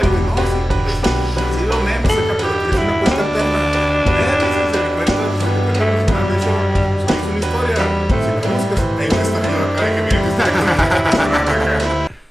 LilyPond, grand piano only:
\new Staff \with { instrumentName = "Grand piano" } { \time 12/8 \key e \minor \tempo 4. = 60 <d' fis' g' b'>8 <d' fis' g' b'>8 <d' fis' g' b'>8 <d' fis' g' b'>8 <d' fis' g' b'>8 <d' fis' g' b'>8 <d' fis' g' b'>8 <d' fis' g' b'>8 <d' fis' g' b'>8 <d' fis' g' b'>8 <d' fis' g' b'>8 <d' fis' g' b'>8 | <d' fis' g' b'>8 <d' fis' g' b'>8 <d' fis' g' b'>8 <d' fis' g' b'>8 <d' fis' g' b'>8 <d' fis' g' b'>8 <d' fis' g' b'>8 <d' fis' g' d''>8 <d' fis' g' d''>8 <d' fis' g' b'>8 <d' fis' g' b'>8 <d' fis' g' b'>8 | <e' g' b' c''>8 <e' g' b' d''>8 <e' g' b' c''>8 <e' g' b' c''>8 <e' g' b' c''>8 <e' g' b' c''>8 <e' g' b' c''>8 <e' g' b' c''>8 <e' g' b' c''>8 <e' g' b' c''>8 <e' g' b' c''>8 <e' g' b' c''>8 | }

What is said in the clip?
El güey, no, sí, pues, sí veo memes acá, pero tienes una cuenta alterna. Nel, dices, desde mi cuenta, desde mi cuenta personal. De hecho, subiste una historia. Si la buscas, ahí voy a estar yo acá, de que miré tu historia con mi cuenta personal acá.